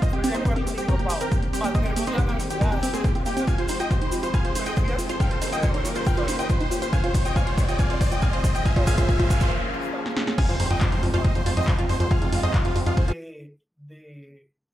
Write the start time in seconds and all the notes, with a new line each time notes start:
Already playing: G4, riser
0.02 D#3 G3 A#3 C4 C5 D#5, kick, closed hi-hat, shaker
0.13 C4 G4, closed hi-hat
0.24 C4 G4, open hi-hat, shaker
0.34 A#3 D#4 C5, closed hi-hat, shaker
0.45 C4 G4, kick, closed hi-hat, shaker
0.56 C4 G4, closed hi-hat
0.67 A#3, open hi-hat, shaker
0.78 C4 G4, closed hi-hat, shaker
0.88 C4 G4 A#4, kick, closed hi-hat, shaker
0.99 A#3 G4, closed hi-hat
1.09 C4 G4, open hi-hat, shaker
1.21 C4 G4 A#4, closed hi-hat, shaker
1.32 A#3 G4, kick, closed hi-hat, shaker
1.42 C4, closed hi-hat
1.53 C4 G4, open hi-hat, shaker
1.64 A#3 G4, closed hi-hat, shaker
1.75 C4 C5 D#5, kick, closed hi-hat, shaker
1.86 C4 G4, closed hi-hat
1.96 A#3 G4, open hi-hat, shaker
2.06 C4 D#4 C5, closed hi-hat, shaker
2.18 C4 G4, kick, closed hi-hat, shaker
2.29 A#3 G4, closed hi-hat
2.40 C4, open hi-hat, shaker
2.50 C4 G4, closed hi-hat, shaker
2.61 A#3 G4 A#4, kick, closed hi-hat, shaker
2.72 C4 G4, closed hi-hat
2.83 C4 G4, open hi-hat, shaker
2.94 A#3 C4 G#4, closed hi-hat, shaker
3.04 C4 G4, kick, closed hi-hat, shaker
3.15 C4, closed hi-hat
3.26 A#3 G4, open hi-hat, shaker
3.37 C4 G4, closed hi-hat, shaker
3.47 F3 G#3 F4 F5 G#5, kick, closed hi-hat, shaker
3.58 F4 C5, closed hi-hat
3.68 D#4 C5, open hi-hat, shaker
3.80 F4 D#5 G5, closed hi-hat, shaker
3.91 F4 C5, kick, closed hi-hat, shaker
4.01 D#4 C5, closed hi-hat
4.12 F4, open hi-hat, shaker
4.23 F4 C5, closed hi-hat, shaker
4.34 F4 F5 G#5, kick, closed hi-hat, shaker
4.45 F4 C5, closed hi-hat
4.55 D#4 C5, open hi-hat, shaker
4.66 F4 D#5 G5, closed hi-hat, shaker
4.77 F4 C5, kick, closed hi-hat, shaker
4.88 D#4 C5, closed hi-hat
4.99 F4, open hi-hat, shaker
5.09 F4 C5, closed hi-hat, shaker
5.20 D#3 A#3 C#4 F4 G4 F5 G5, kick, closed hi-hat, shaker
5.31 F4 C5, closed hi-hat
5.42 D#4 C5, open hi-hat, shaker
5.52 F4 D#5 G5, closed hi-hat, shaker
5.63 F4 C5, kick, closed hi-hat, shaker
5.74 D#4 C5, closed hi-hat
5.85 F4, open hi-hat, shaker
5.95 F4 C5, closed hi-hat, shaker
6.06 F4 F5 G5, kick, closed hi-hat, shaker
6.17 F4 C5, closed hi-hat
6.28 D#4 C5, open hi-hat, shaker
6.39 F4 D#5 G5, closed hi-hat, shaker
6.49 F4 C5, kick, closed hi-hat, shaker
6.60 D#4 C5, closed hi-hat
6.71 F4, open hi-hat, shaker
6.82 F4 C5, closed hi-hat, shaker
6.93 F3 G#3 C4 F4 F5 G#5, kick, closed hi-hat, shaker
7.04 F4 C5, closed hi-hat
7.14 D#4 C5, kick, open hi-hat, shaker
7.25 F4 D#5 G5, closed hi-hat, shaker
7.36 F4 F5 G#5, kick, closed hi-hat, shaker
7.47 F4 C5, closed hi-hat
7.58 D#4 C5, kick, open hi-hat, shaker
7.68 F4 D#5 G5, closed hi-hat, shaker
7.79 F4 F5 G#5, kick, closed hi-hat, shaker
7.90 F4 C5, closed hi-hat
8.01 D#4 C5, kick, open hi-hat, shaker
8.11 F4 D#5 G5, closed hi-hat, shaker
8.22 F4 F5 G#5, kick, closed hi-hat, shaker
8.33 F4 C5, closed hi-hat
8.44 D#4 C5, kick, open hi-hat, shaker
8.55 F4 D#5 G5, closed hi-hat, shaker
8.65 A#3 C#4 F4 G#4 F5 G#5, kick, closed hi-hat, noise sweep, shaker
8.76 F4 C5, kick, closed hi-hat
8.87 F4 F5 G#5, kick, open hi-hat, shaker
8.97 F4 C5, kick, closed hi-hat, shaker
9.09 F4 F5 G#5, kick, closed hi-hat, shaker
9.19 F4 C5, kick, closed hi-hat
9.30 F4 F5 G#5, kick, open hi-hat, shaker
9.40 F4 C5, kick, closed hi-hat, shaker
10.06 snare
10.17 snare
10.27 snare
10.38 F3 G#3 C4 F4 G4 F5 G#5, kick, closed hi-hat, crash, ride, impact
10.49 F2 F4 C5, closed hi-hat
10.60 F2 D#4 C5, open hi-hat
10.71 F2 F4 D#5 G5, closed hi-hat
10.81 F4 C5, kick, clap, closed hi-hat, ride
10.92 F2 D#4 C5, closed hi-hat
11.03 F2 F4, open hi-hat
11.14 F2 F4 C5, closed hi-hat
11.24 D#4 C5 D#5, kick, closed hi-hat, ride
11.35 F2 F4 C5, closed hi-hat
11.46 F2 F4 C5, open hi-hat
11.57 F2 D#4 C5 D#5, closed hi-hat
11.68 F4 C5, kick, clap, closed hi-hat, ride
11.79 F2 F4, closed hi-hat
11.89 F2 D#4 C5, open hi-hat
12.00 F2 F4 C5, closed hi-hat
12.11 F4 G#4 F5, kick, closed hi-hat, ride
12.22 F2 D#4 F4, closed hi-hat
12.32 F2 F4, open hi-hat
12.43 F2 F4 C5 D#5, closed hi-hat
12.54 D#4 F4, kick, clap, closed hi-hat, ride
12.65 F2 F4, closed hi-hat
12.76 F2 F4, open hi-hat
12.86 F2 D#4 F4, closed hi-hat
12.97 F4 G#4 C5, kick, closed hi-hat, ride
13.08 F2 F4, closed hi-hat